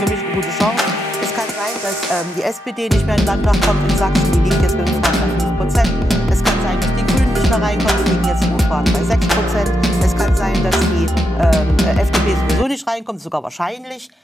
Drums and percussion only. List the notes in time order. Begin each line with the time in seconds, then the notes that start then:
0.07 kick, closed hi-hat
0.34 kick
0.43 closed hi-hat
0.60 kick, snare
0.78 clap, open hi-hat
0.81 open hi-hat
0.87 snare
1.14 closed hi-hat
1.23 snare
1.40 open hi-hat
1.49 kick, closed hi-hat
1.67 open hi-hat
1.76 kick
1.85 closed hi-hat
1.87 closed hi-hat
1.89 closed hi-hat
1.92 closed hi-hat
2.03 snare
2.91 kick, snare, closed hi-hat
3.18 kick, snare
3.27 closed hi-hat
3.44 kick
3.54 snare
3.62 clap, open hi-hat
3.89 snare
3.98 closed hi-hat
4.15 snare
4.25 open hi-hat
4.33 kick, closed hi-hat
4.51 snare, open hi-hat
4.60 kick
4.69 closed hi-hat
4.87 snare
5.04 clap, closed hi-hat
5.13 snare, open hi-hat
5.40 closed hi-hat
5.75 kick, closed hi-hat
5.84 snare
6.02 kick
6.11 snare, closed hi-hat
6.28 kick
6.46 clap, snare, open hi-hat
6.82 snare, closed hi-hat
7.08 snare, open hi-hat
7.17 kick, closed hi-hat
7.35 open hi-hat
7.44 kick, snare
7.53 closed hi-hat
7.80 snare
7.88 clap, closed hi-hat
7.98 open hi-hat
8.06 snare
8.24 closed hi-hat
8.42 snare, closed hi-hat
8.59 kick, snare, closed hi-hat
8.86 kick, snare
8.95 closed hi-hat
9.12 kick
9.22 snare
9.30 clap, open hi-hat
9.66 closed hi-hat
9.83 snare
9.93 open hi-hat
10.01 kick, closed hi-hat
10.19 open hi-hat
10.28 kick
10.37 closed hi-hat
10.55 snare
10.72 clap, closed hi-hat
10.81 snare, open hi-hat
11.08 closed hi-hat
11.17 snare
11.43 kick
11.53 snare, closed hi-hat
11.70 kick
11.79 snare, closed hi-hat
11.96 kick
12.14 clap, snare, open hi-hat
12.49 snare, closed hi-hat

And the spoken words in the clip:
für mich eine gute Chance. Es kann sein, dass ähm, die SPD nicht mehr in den Landtag kommt in Sachsen, die liegt jetzt bei Umfragen bei 5 Prozent. Es kann sein, dass die Grünen nicht mehr reinkommen, die liegen jetzt in Umfragen bei 6 Prozent. Es kann sein, dass die ähm, FDP sowieso nicht reinkommt, sogar wahrscheinlich.